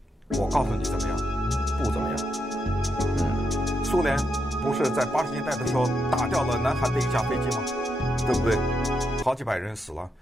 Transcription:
0.30 F#1 A3 C#4 E4 F#4 G#4 G#5 E6, shaker
0.51 shaker
0.80 A3 C#4 E4
0.84 F#4 G#4, shaker
1.00 shaker
1.18 shaker
1.50 C#2, shaker
1.67 shaker
1.84 shaker
1.96 C#2 A3 C#4 E4
2.00 F#4 G#4
2.18 shaker
2.34 shaker
2.51 shaker
2.66 F#1
2.84 shaker
2.98 F#1 A3 C#4 E4 F#4 G#4 D#6, shaker
3.18 shaker
3.47 A3 C#4 E4
3.51 F#4 G#4, shaker
3.67 shaker
3.84 shaker
4.17 C#2, shaker
4.34 shaker
4.51 shaker
4.64 A3 C#4 E4 F#4 G#4
4.85 shaker
5.01 shaker
5.18 shaker
5.33 G#4 F#5 C#6
5.51 shaker
5.64 E1 B3 C#4 E4 F#4 G#4, shaker
5.85 shaker
6.14 B3 C#4 E4
6.18 F#4 G#4, shaker
6.34 shaker
6.51 shaker
6.84 B1, shaker
7.01 shaker
7.18 shaker
7.29 B3 C#4 E4
7.34 B1 F#4 G#4
7.51 shaker
7.67 shaker
7.85 shaker
8.00 E1 B5
8.18 shaker
8.31 E1 B3 C#4 E4 F#4 G#4, shaker
8.51 shaker
8.80 B3 C#4 E4
8.85 F#4 G#4, shaker
9.01 shaker
9.18 shaker

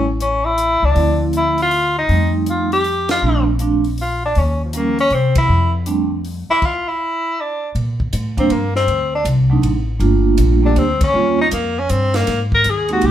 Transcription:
Already playing: A1
0.20 C#4, closed hi-hat
0.45 E4
0.58 closed hi-hat
0.82 C#2 D4
0.95 D2 F3 A3 C4 E4, open hi-hat
1.33 E4, closed hi-hat
1.58 open hi-hat
1.62 F4
1.71 open hi-hat
1.98 D#4
2.08 F2 G3 A3 C4 D#4, open hi-hat
2.46 F4, closed hi-hat
2.72 G4, open hi-hat
2.84 open hi-hat
3.09 F4, snare, ride
3.22 A#1 F3 A3 C4 D4
3.59 F3 A3 C4 D4, closed hi-hat
3.84 open hi-hat
3.98 F4, open hi-hat
4.26 D4
4.35 D#2 C#4, open hi-hat
4.64 F3
4.73 F3 G3 A#3 C#4, closed hi-hat
4.99 C#4, open hi-hat
5.10 C3 C4, open hi-hat
5.35 E4, kick, ride
5.49 F2
5.86 G3 A3 C4 D4, closed hi-hat
6.25 open hi-hat
6.49 E4, muted upright bass stroke
6.62 F4, kick, crash
6.88 E4
7.41 D4
7.75 A#2, ride
8.00 kick
8.13 A2, hi-hat pedal, ride
8.37 F3 G3 A#3 C4 D4, kick, ride
8.50 G2 A#3, ride
8.76 C4, snare
8.87 D2, ride
9.15 D4
9.25 C2, hi-hat pedal, ride
9.50 F#3 A3 C4 D4 D#4
9.62 A1, ride
9.99 G1 G3 A3 A#3 D4 F4, ride
10.38 A#1, hi-hat pedal, ride
10.62 G3 A3 A#3 D4 G4
10.76 D2 C4, ride
11.01 C#4, kick, ride
11.13 D#2 G3 A#3 C4 C#4 F4
11.41 D#4
11.51 F2 A#3, hi-hat pedal, ride
11.79 C#4
11.89 G2 C4, hi-hat pedal, ride
12.14 A#3, snare, ride
12.27 G#2, snare, ride
12.52 A#4, kick
12.64 D#2, hi-hat pedal, ride
12.70 G#4
12.89 G#3 A#3 C4 D#4 F#4 G4, ride
13.01 C2, ride
13.06 G4

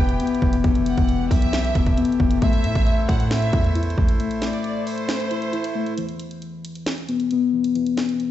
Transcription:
Already playing: E1 E3 B3 G4 G5
0.09 closed hi-hat
0.20 B3, closed hi-hat
0.27 closed hi-hat
0.35 closed hi-hat
0.42 E1 E3, kick
0.53 closed hi-hat
0.64 E1 E3 A3, kick, closed hi-hat
0.75 closed hi-hat
0.86 F#5, closed hi-hat
0.98 E1, kick, closed hi-hat
1.09 closed hi-hat
1.31 B1 E5, kick, open hi-hat
1.42 closed hi-hat
1.53 snare, closed hi-hat
1.65 closed hi-hat
1.75 E1 B3, kick, closed hi-hat
1.86 kick, closed hi-hat
1.98 B3, closed hi-hat
2.05 closed hi-hat
2.12 closed hi-hat
2.20 E1 E3, kick
2.31 closed hi-hat
2.42 A1 A3 E4 C5 E5, kick, closed hi-hat
2.53 closed hi-hat
2.64 A2, closed hi-hat
2.75 A1, kick, closed hi-hat
2.86 closed hi-hat
3.09 A2 F#5, kick, closed hi-hat
3.20 closed hi-hat
3.31 E5, snare, closed hi-hat
3.42 closed hi-hat
3.53 E2 E4, kick, closed hi-hat
3.64 closed hi-hat
3.75 E4, closed hi-hat
3.83 closed hi-hat
3.90 closed hi-hat
3.98 A1 A3, kick
4.08 closed hi-hat
4.20 A3, closed hi-hat
4.31 closed hi-hat
4.42 D5, snare, closed hi-hat
4.53 closed hi-hat
4.64 closed hi-hat
4.86 C5, open hi-hat
4.98 closed hi-hat
5.09 snare, closed hi-hat
5.20 closed hi-hat
5.31 E4, closed hi-hat
5.42 closed hi-hat
5.53 E4, closed hi-hat
5.64 closed hi-hat
5.75 A3
5.86 closed hi-hat
5.98 E3, closed hi-hat
6.09 closed hi-hat
6.20 closed hi-hat
6.31 closed hi-hat
6.42 closed hi-hat
6.65 closed hi-hat
6.75 closed hi-hat
6.86 snare, closed hi-hat
6.98 closed hi-hat
7.09 B3, closed hi-hat
7.20 closed hi-hat
7.31 B3, closed hi-hat
7.53 E3
7.64 closed hi-hat
7.75 E3, closed hi-hat
7.86 closed hi-hat
7.97 snare, closed hi-hat
8.09 closed hi-hat
8.20 closed hi-hat

